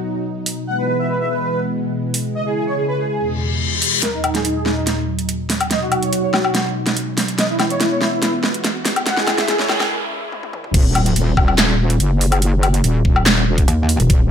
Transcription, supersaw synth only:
0.67 0.76 F#5 loud
0.78 0.86 B4 medium
0.88 0.97 B4 medium
0.99 1.07 E5 medium
1.09 1.18 B4 medium
1.20 1.28 E5 loud
1.30 1.39 B4 medium
1.41 1.49 B4 medium
1.51 1.60 B4 medium
2.35 2.44 D#5 medium
2.46 2.54 G#4 medium
2.56 2.65 G#4 medium
2.67 2.75 C#5 medium
2.77 2.86 G#4 medium
2.88 2.96 B4 loud
2.98 3.07 G#4 medium
3.09 3.17 G#4 medium
3.19 3.28 G#4 medium
4.03 4.12 A#4 medium
4.14 4.22 D#4 medium
4.24 4.33 D#4 medium
4.35 4.43 G#4 medium
4.45 4.54 D#4 medium
4.56 4.64 G#4 loud
4.66 4.74 D#4 medium
4.77 4.85 D#4 medium
4.87 4.95 D#4 medium
5.71 5.79 D#5 loud
5.81 5.90 F#4 medium
5.92 6.00 F#4 medium
6.02 6.11 C#5 medium
6.13 6.21 F#4 medium
6.23 6.32 C#5 loud
6.33 6.42 F#4 medium
6.44 6.52 F#4 medium
6.54 6.63 F#4 medium
7.38 7.47 D#5 loud
7.49 7.58 E4 medium
7.60 7.68 E4 medium
7.70 7.78 C#5 medium
7.81 7.89 E4 medium
7.91 7.99 C#5 medium
8.01 8.10 E4 medium
8.12 8.20 E4 medium
8.23 8.31 E4 medium
9.06 9.15 F#5 loud
9.17 9.25 G#4 medium
9.27 9.36 G#4 medium
9.38 9.46 E5 medium
9.48 9.57 G#4 medium
9.59 9.67 C#5 loud
9.69 9.78 G#4 medium
9.80 9.88 G#4 medium

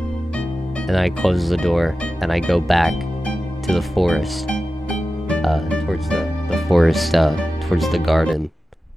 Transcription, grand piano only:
0.00 0.31 D#2 medium
0.00 0.18 A#2 soft
0.00 0.37 A#3 soft
0.00 0.37 C4 soft
0.34 2.80 C2 medium
0.76 1.43 D#4 soft
1.18 1.59 D3 soft
1.60 2.26 D#4 medium
2.00 2.67 G2 soft
2.43 2.84 A#3 soft
2.85 5.25 C2 medium
3.26 3.92 D#4 medium
3.66 4.07 D4 soft
4.08 4.73 D#4 medium
4.89 5.29 G#3 medium
5.29 7.77 D#2 medium
5.70 6.36 D4 medium
6.10 6.52 C4 medium
6.53 7.20 D4 medium
6.95 7.64 A#2 medium
7.36 7.81 A#3 soft
7.80 8.33 D#2 medium
8.25 8.33 C4 soft

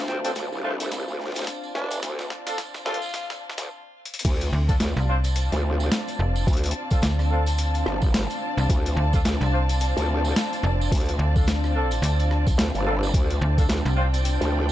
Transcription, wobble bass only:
0.08 0.34 D2 loud
0.36 0.50 D2 loud
0.52 1.05 C2 loud
1.08 1.45 D2 loud
1.75 2.01 F1 medium
2.03 2.29 D2 loud
2.86 3.00 D2 loud
3.58 3.69 D2 loud
4.25 4.51 D2 loud
4.81 4.94 D2 loud
5.52 5.90 D2 loud
6.47 6.73 D2 loud
7.86 8.28 G1 loud
8.69 8.95 D2 loud
9.25 9.38 D2 loud
9.97 10.34 D2 loud
10.92 11.18 D2 loud
12.58 12.72 D2 loud
12.74 13.12 G1 loud
13.14 13.40 D2 loud
13.69 13.83 D2 loud
14.41 14.72 D2 loud

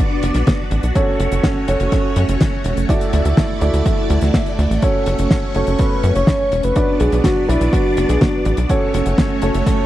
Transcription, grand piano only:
0.95 1.65 C#4 medium
0.95 1.65 F#4 medium
0.95 1.65 A4 medium
0.95 1.65 C#5 loud
1.68 2.86 C#4 medium
1.68 2.86 F#4 medium
1.68 2.86 A4 medium
1.68 2.86 C#5 medium
2.89 3.59 E4 medium
2.89 3.59 F#4 medium
2.89 3.59 A4 medium
2.89 3.59 D5 loud
3.61 4.80 E4 medium
3.61 4.80 F#4 medium
3.61 4.80 A4 medium
3.61 4.80 D5 medium
4.83 5.52 C#4 medium
4.83 5.52 F#4 medium
4.83 5.52 A4 medium
4.83 5.52 C#5 loud
5.55 6.73 C#4 medium
5.55 6.73 F#4 medium
5.55 6.73 A4 medium
5.55 6.73 C#5 medium
6.76 7.46 D4 medium
6.76 7.46 F#4 medium
6.76 7.46 B4 medium
6.76 7.46 D5 loud
7.49 8.67 D4 medium
7.49 8.67 F#4 medium
7.49 8.67 B4 medium
7.49 8.67 D5 medium
8.70 9.39 C#4 medium
8.70 9.39 F#4 medium
8.70 9.39 A4 medium
8.70 9.39 C#5 loud
9.42 9.86 C#4 medium
9.42 9.86 F#4 medium
9.42 9.86 A4 medium
9.42 9.86 C#5 medium

